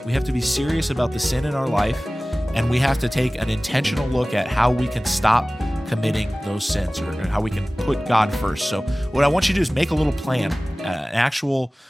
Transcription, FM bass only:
0.15 B1
0.42 B1
0.69 F#2
0.97 D2
1.24 D#2
1.67 D#3
1.78 D#2
2.33 D#2
2.60 D#2
2.88 A#1
3.15 G1
3.42 G#1
3.85 G#2
3.97 C#2
4.51 B1
4.78 B1
5.06 F#2
5.33 D2
5.61 D#2
6.03 D#3
6.15 D#2
6.69 D#2
6.97 D#2
7.24 A#1
7.51 G1
7.79 G#1
8.21 G#2
8.33 C#2
8.87 B1
9.15 B1
9.42 F#2
9.69 D2
9.97 D#2
10.39 D#3
10.51 D#2

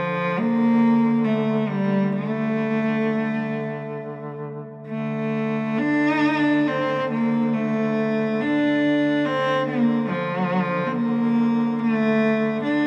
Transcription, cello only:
Already playing: F3
0.38 A#3
1.24 A3
1.68 G3
2.13 A3
4.87 A3
5.78 D4
6.67 C4
7.10 A#3
7.53 A3
8.41 D4
9.25 C4
9.67 A#3
10.09 F3
10.87 C4
10.93 A#3
11.79 A3
12.63 D4

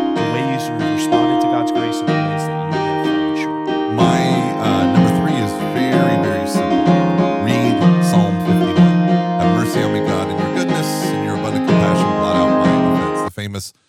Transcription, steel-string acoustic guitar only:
Already playing: G#3 C#4 D#4 F4
0.16 D#3 A#3 D#4 F4
0.79 D#3 A#3 D#4 F4
1.12 D#3 A#3 D#4 F4
1.75 A#3 D#4 F4
2.07 D#3 A#3 D#4 G4
2.71 D#3 A#3 D#4 G4
3.04 D#3 A#3 D#4 G4
3.67 A#3 D#4 G4
3.98 F2 C3 D#3 G#3 C4 F4
4.31 D#3 G#3 C4 F4
4.63 D#3 G#3 C4 F4
4.79 D#3 G#3 C4 F4
4.95 F2 C3 D#3 G#3 C4 F4
5.27 D#3 G#3 C4 F4
5.59 D#3 G#3 C4 F4
5.75 D#3 G#3 C4 F4
5.92 F2 D#3 G#3 C#4 D#4 F4
6.23 G#3 C#4 D#4 F4
6.54 G#3 C#4 D#4 F4
6.70 G#3 C#4 D#4 F4
6.86 F2 D#3 G#3 C#4 D#4 F4
7.18 G#3 C#4 D#4 F4
7.49 G#3 C#4 D#4 F4
7.64 G#3 C#4 D#4 F4
7.81 D#3 F3 A#3 D#4 F4
8.13 F3 A#3 D#4 F4
8.45 F3 A#3 D#4 F4
8.61 A#3 D#4 F4
8.76 D#3 F3 A#3 D#4 F4
9.08 F3 A#3 D#4 F4
9.41 F3 A#3 D#4 F4
9.58 A#3 D#4 F4
9.73 D#3 G#3 C4 G#4
10.06 D#3 G#3 C4 G#4
10.38 D#3 G#3 C4 G#4
10.53 G#3 C4 G#4
10.68 D#3 G#3 C4 G#4
11.01 D#3 G#3 C4 G#4
11.34 D#3 G#3 C4 G#4
11.50 G#3 C4 G#4
11.67 F2 C3 D#3 G#3 C4 G#4
11.98 D#3 G#3 C4 G#4
12.32 D#3 G#3 C4 G#4
12.48 D#3 G#3 C4 G#4
12.64 F2 C3 D#3 G#3 C4 G#4
12.94 D#3 G#3 C4 G#4

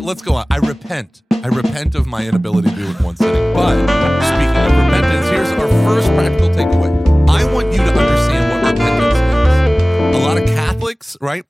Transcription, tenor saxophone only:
3.23 A3
3.55 A#3
3.68 C4
3.88 D4
4.22 E4
4.55 E4
4.67 F4
4.89 D4
5.02 C4
5.23 D4
5.37 C4
5.59 A3
7.33 A3
7.79 C4
7.99 D4
8.32 E4
8.65 E4
8.80 F4
8.99 D4
9.14 C4
9.33 D4
9.45 C4
9.66 A3

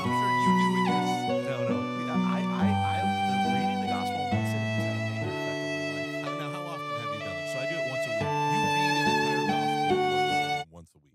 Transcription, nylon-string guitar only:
0.05 B2
0.46 F#3
0.88 B3 D4
1.27 B3
1.68 B3 D4
2.14 F#3
2.60 G2
3.02 G3
3.44 B3 E4
3.87 B3
4.32 A2
4.78 C#4 E4
5.21 D3 D4 F#4
8.21 D3
8.63 D4
9.06 A3 F#4
9.48 A3
9.90 A3 F#4
10.30 D4

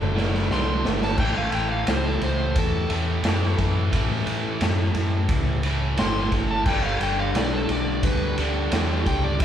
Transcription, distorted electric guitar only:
Already playing: D2 A2 D3
0.15 D2 A2 D3
0.50 D2 A2 D3
1.19 A2 E3 A3
2.90 A2 E3 A3
3.23 A2 E3
3.27 A3
3.92 A2 E3 A3
5.64 E3 A3
5.68 A2
5.97 A2 E3 A3
6.66 G2 D3 G3
8.38 G2 D3 G3
8.72 G2 D3
8.76 G3
9.41 D2

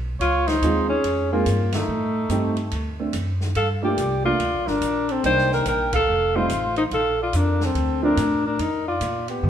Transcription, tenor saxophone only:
0.21 F4
0.48 D#4
0.89 C#4
1.32 A#3
1.75 A3
3.57 A4
3.84 G4
4.25 F4
4.69 D4
5.11 C4
5.26 C5
5.54 A#4
5.68 A#4
5.95 A4
6.36 F4
6.77 D#4
6.94 A4
7.23 F4
7.36 D4
7.65 C4
8.05 D4
8.47 D4
8.60 D#4
8.88 F4
9.30 B3

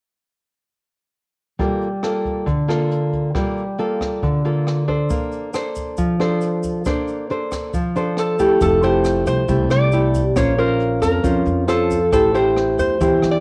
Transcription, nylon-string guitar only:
1.59 G3 A#3 F4 A4
2.03 A#3 F4 A4
2.46 D3
2.68 A#3 F4 A4
3.35 G3 A#3 F4 A4
3.79 A#3 F4 A4
4.23 D3
4.45 A#3 F4 A4
4.88 D4 A4 C5
5.10 A#3
5.54 D4 A4 C5
5.98 F3
6.20 D4 A4 C5
6.86 A#3 D4 A4 C5
7.30 D4 A4 C5
7.74 F3
7.96 D4 A4 C5
8.39 A3 E4 G4
8.61 F3
8.83 A3 E4 G4
9.49 C3 A3 E4 G4
9.93 A3 E4 G4
10.36 A#3 C#4 F4 C5
10.58 C#4 F4 C5
11.24 F3 C#4 F4 C5
11.68 C#4 F4 C5
12.12 A3 E4 G4 C5
12.34 E4 G4 C5
13.01 E3 E4 G4 C5

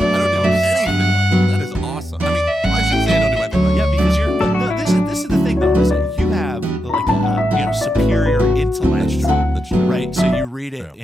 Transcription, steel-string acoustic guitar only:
0.00 B2 F#3 A3 D4 F#4
0.44 B2 F#3 A3 D4 F#4
0.87 D3 F#3 B3 D4 G4
1.31 D3 F#3 B3 D4 G4
1.75 E3 B3 D4 G4
2.20 E3 B3 D4 G4
2.63 E3 G3 C#4 E4 A4
3.09 E3 G3 C#4 E4 A4
3.53 D3 F#3 A3 C#4 F#4
3.98 D3 F#3 A3 C#4 F#4
4.42 D3 F#3 A3 C#4 F#4
4.87 D3 F#3 A3 C#4 F#4
5.31 D3 F#3 A3 C#4 F#4
5.75 D3 F#3 A3 C#4 F#4
6.18 E3 B3 D4 G4
6.62 E3 B3 D4 G4
7.07 D3 G3 D4 E4 A4
7.51 D3 G3 D4 E4 A4
7.95 C#3 E3 A3 C#4 F#4
8.39 C#3 E3 A3 C#4 F#4
8.83 D3 A3 C4 F#4 A4
9.28 D3 A3 C4 F#4 A4
9.73 D3 F#3 B3 D4 G4
10.16 D3 F#3 B3 D4 G4

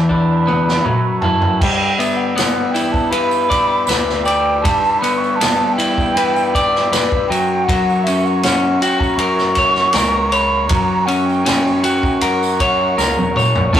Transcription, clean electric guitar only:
Already playing: E3
0.09 D4
0.47 B3
0.85 F#3
1.24 E4
1.62 G3
1.99 B3
2.36 B3
2.74 E4
3.12 B4
3.50 D5
3.88 B4
4.26 D5
4.64 G3
5.02 B3
5.41 B3
5.78 E4
6.17 B4
6.55 D5
6.92 B4
7.30 F#3
7.69 F#3
8.07 C#4
8.44 C#4
8.82 F#4
9.20 A#4
9.58 C#5
9.95 A#4
10.32 C#5
10.70 F#3
11.08 C#4
11.45 C#4
11.84 F#4
12.22 A#4
12.61 C#5
12.98 A#4
13.37 C#5
13.73 A3 C#4 E4 A4 C#5

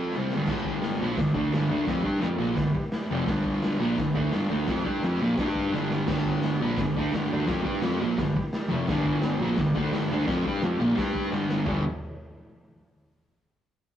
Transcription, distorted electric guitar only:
Already playing: F3 C4 F4
0.16 C3 G3 C4
0.35 G2 D3 G3
0.50 G2 D3 G3
1.01 A#2 F3 A#3
1.19 G2 D3
1.34 D3 A3 D4
1.52 G2 D3 G3
1.70 D3 A3 D4
1.87 F3 C4 F4
2.03 G3 D4 G4
2.20 F3 C4 F4
2.37 A#2 F3 A#3
2.55 G2 D3
2.74 muted distorted electric guitar stroke
3.11 F2 C3 F3
3.29 G2 D3 G3
3.79 A#2 F3 A#3
3.96 G2 D3
4.15 D3 A3 D4
4.32 G2 D3 G3
4.50 D3 A3 D4
4.68 F3 C4 F4
4.85 G3 D4 G4
5.03 F3 C4 F4
5.21 A#2 F3 A#3
5.39 G3 D4 G4
5.72 G2 D3 G3
6.07 G2 D3 G3
6.61 A#2 F3 A#3
6.80 G2 D3
6.96 D3 A3 D4
7.14 G2 D3 G3
7.30 D3 A3 D4
7.46 F3 C4 F4
7.62 G3 D4 G4
7.82 F3 C4 F4
8.00 A#2 F3 A#3
8.18 G2 D3
8.37 muted distorted electric guitar stroke
8.69 F2 C3 F3
8.88 G2 D3 G3
9.41 A#2 F3 A#3
9.57 G2 D3
9.75 D3 A3 D4
9.92 G2 D3 G3
10.11 D3 A3 D4
10.26 F3 C4 F4
10.46 G3 D4 G4
10.63 F3 C4 F4
10.79 A#2 F3 A#3
10.94 G3 D4 G4
11.30 G2 D3 G3
11.66 G2 D3 G3

